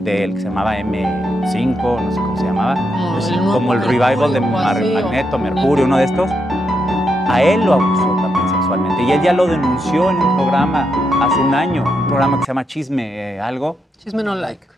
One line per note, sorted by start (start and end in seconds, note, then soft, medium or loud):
0.00 0.12 C#1 soft
0.00 0.12 C#2 soft
0.00 0.11 F#3 soft
0.00 0.11 A#3 soft
0.00 0.11 C#4 soft
0.00 0.30 F#5 medium
0.11 0.46 F#3 soft
0.11 0.46 A#3 soft
0.11 0.47 C#4 soft
0.49 0.86 D2 medium
0.65 1.05 A5 medium
0.87 1.22 F#3 soft
0.87 1.22 A3 soft
0.87 1.22 D4 soft
1.04 1.25 G5 medium
1.24 1.59 F#3 soft
1.24 1.60 A3 soft
1.24 1.60 D4 soft
1.24 1.44 A5 medium
1.43 1.81 F#5 medium
1.63 1.99 D2 medium
1.79 1.99 G5 medium
1.98 2.35 F#3 soft
1.98 2.36 A3 soft
1.98 2.36 D4 soft
1.98 2.18 A5 medium
2.17 2.38 B5 medium
2.37 2.74 F#3 soft
2.37 2.74 A3 soft
2.37 2.74 D4 soft
2.37 2.58 A5 medium
2.56 2.76 G5 medium
2.76 3.14 A1 medium
2.76 2.95 A5 loud
2.93 3.13 A#5 medium
3.14 3.49 G3 soft
3.14 3.50 A#3 soft
3.14 3.50 C#4 soft
3.14 3.33 A5 medium
3.32 3.52 A#5 medium
3.52 3.87 G3 soft
3.52 3.87 A#3 soft
3.52 3.87 C#4 soft
3.52 3.71 A5 loud
3.69 3.89 G5 medium
3.87 4.25 A1 medium
3.87 4.07 A#5 loud
4.07 4.45 A5 medium
4.26 4.61 G3 soft
4.26 4.61 A#3 soft
4.26 4.62 C#4 soft
4.43 4.64 G5 medium
4.63 4.99 G3 soft
4.63 4.99 A#3 soft
4.63 4.99 C#4 soft
4.63 4.83 F#5 loud
4.82 5.01 E5 medium
5.01 5.38 D2 medium
5.18 5.57 A5 loud
5.40 5.74 F#3 soft
5.40 5.74 D4 soft
5.40 5.75 F#4 medium
5.57 5.77 G5 medium
5.76 6.11 F#3 medium
5.76 6.11 D4 medium
5.76 6.11 F#4 medium
5.76 5.96 A5 loud
5.95 6.32 F#5 medium
6.14 6.50 D2 medium
6.31 6.50 G5 medium
6.50 6.86 F#3 medium
6.50 6.87 D4 medium
6.50 6.87 F#4 medium
6.50 6.70 A5 loud
6.69 6.89 B5 loud
6.88 7.23 F#3 medium
6.88 7.24 D4 medium
6.88 7.24 F#4 medium
6.88 7.08 A5 loud
7.07 7.26 G5 loud
7.26 7.62 F#2 medium
7.26 7.44 A5 loud
7.43 7.62 B5 loud
7.61 7.97 F#3 medium
7.61 7.97 D4 medium
7.61 7.98 F#4 medium
7.61 7.81 A5 loud
7.80 8.00 C#6 loud
7.99 8.34 F#3 medium
7.99 8.34 D4 medium
7.99 8.34 F#4 medium
7.99 8.18 B5 loud
8.18 8.36 A5 loud
8.35 8.72 F#2 medium
8.35 8.53 C#6 loud
8.53 8.91 B5 medium
8.73 9.07 F#3 medium
8.73 9.07 D4 medium
8.73 9.07 F#4 medium
8.90 9.09 A5 loud
9.09 9.44 F#3 medium
9.09 9.44 D4 medium
9.09 9.44 F#4 medium
9.09 9.28 G5 loud
9.27 9.46 F#5 medium
9.47 9.83 D#2 medium
9.63 10.02 B5 loud
9.85 10.18 F#3 medium
9.85 10.18 B3 medium
9.85 10.19 F#4 medium
10.02 10.21 A#5 loud
10.21 10.55 F#3 medium
10.21 10.55 B3 medium
10.21 10.55 F#4 medium
10.21 10.40 B5 loud
10.38 10.76 G#5 loud
10.59 10.94 C#2 medium
10.74 10.94 A#5 loud
10.93 11.29 G#3 medium
10.93 11.29 C#4 medium
10.93 11.30 F4 medium
10.93 11.13 B5 loud
11.12 11.32 C#6 loud
11.31 11.66 G#3 medium
11.31 11.66 C#4 medium
11.31 11.66 F4 medium
11.31 11.51 A#5 loud
11.49 11.68 G#5 medium
11.70 12.04 B1 medium
11.86 12.23 C#6 loud
12.07 12.40 G#3 medium
12.07 12.40 C#4 medium
12.07 12.41 F4 medium
12.22 12.42 B5 loud